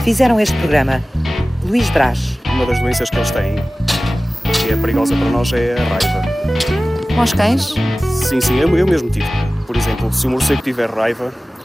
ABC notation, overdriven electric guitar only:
X:1
M:4/4
L:1/16
Q:"Swing" 1/4=91
K:E
V:1 name="Overdriven electric guitar"
z2 [B,,F,A,D] z4 [B,,F,A,D] z2 [E,B,=DG] z3 [E,B,DG] z | z2 [F,,E,^A,C] z4 [F,,E,A,C] z2 [F,,E,A,C] z3 [F,,E,A,C] z | z2 [B,,F,A,D] z4 [B,,F,A,D] z2 [B,,F,A,D] z3 [B,,F,A,D] z | z2 [E,B,=DG] z4 [E,B,DG] z2 [E,B,DG] z3 [E,B,DG] z |]